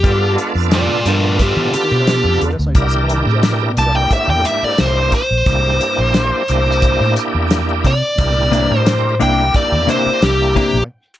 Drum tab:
HH |xxxxxxxx|xxxxxxxx|xxxxxxxx|xxxxxxxx|
SD |--o---o-|--o---o-|--o---o-|--o---o-|
BD |o---o---|o---o--o|o---o--o|o---o--o|